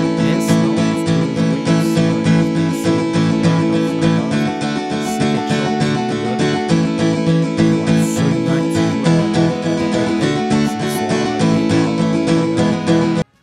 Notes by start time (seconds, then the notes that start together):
0.02 A3 C#4 E4
0.17 E3 A3 C#4 E4
0.32 A3 C#4 E4
0.47 A2 E3 A3 C#4 E4
0.61 A3 C#4 E4
0.76 A2 E3 A3 C#4 E4
0.91 A3 C#4 E4
1.06 A2 E3 A3 C#4 E4
1.21 A3 C#4 E4
1.36 E3 A3 C#4 E4
1.50 A3 C#4 E4
1.65 A2 E3 A3 C#4 E4
1.80 A3 C#4 E4
1.95 A2 E3 A3 C#4 E4
2.09 A3 C#4 E4
2.24 A2 E3 A3 C#4 E4
2.40 A3 C#4 E4
2.55 E3 A3 C#4 E4
2.69 A3 C#4 E4
2.84 A2 E3 A3 C#4 E4
2.98 A3 C#4 E4
3.13 A2 E3 A3 C#4 E4
3.28 A3 C#4 E4
3.43 A2 E3 A3 C#4 E4
3.58 A3 C#4 E4
3.73 E3 A3 C#4 E4
3.87 A3 C#4 E4
4.01 A2 E3 A3 C#4 E4
4.16 A3 C#4 E4
4.31 D3 A3 D4 F#4
4.45 A3 D4 F#4
4.61 D3 A3 D4 F#4
4.76 A3 D4 F#4
4.90 D3 A3 D4 F#4
5.05 A3 D4 F#4
5.20 D3 A3 D4 F#4
5.35 A3 D4 F#4
5.49 D3 A3 D4 F#4
5.65 A3 D4 F#4
5.80 D3 A3 D4 F#4
5.94 A3 D4 F#4
6.09 D3 A3 D4 F#4
6.24 A3 D4 F#4
6.39 D3 A3 D4 F#4
6.53 A3 D4 F#4
6.68 A2 E3 A3 C#4 E4
6.83 A3 C#4 E4
6.98 A2 E3 A3 C#4 E4
7.13 A3 C#4 E4
7.26 E3 A3 C#4 E4
7.42 A3 C#4 E4
7.57 A2 E3 A3 C#4 E4
7.71 A3 C#4 E4
7.87 A2 E3 A3 C#4 E4
8.02 A3 C#4 E4
8.16 A2 E3 A3 C#4 E4
8.31 A3 C#4 E4
8.46 E3 A3 C#4 E4
8.61 A3 C#4 E4
8.75 A2 E3 A3 C#4 E4
8.89 A3 C#4 E4
9.04 E2 B2 E3 G#3 B3 E4
9.19 E3 G#3 B3 E4
9.33 E2 B2 E3 G#3 B3 E4
9.48 E3 G#3 B3 E4
9.62 E3 G#3 B3 E4
9.77 E3 G#3 B3 E4
9.92 E2 B2 E3 G#3 B3 E4
10.06 E3 G#3 B3 E4
10.21 D3 A3 D4 F#4
10.35 A3 D4 F#4
10.50 D3 A3 D4 F#4
10.65 A3 D4 F#4
10.79 D3 A3 D4 F#4
10.95 A3 D4 F#4
11.09 D3 A3 D4 F#4
11.24 A3 D4 F#4
11.39 A2 E3 A3 C#4 E4
11.54 A3 C#4 E4
11.69 A2 E3 A3 C#4 E4
11.84 A3 C#4 E4
11.98 E3 A3 C#4 E4
12.13 A3 C#4 E4
12.27 A2 E3 A3 C#4 E4
12.41 A3 C#4 E4
12.57 E2 B2 E3 G#3 B3 E4
12.70 E3 G#3 B3 E4
12.87 E2 B2 E3 G#3 B3 E4
13.01 E3 G#3 B3 E4
13.15 E3 G#3 B3 E4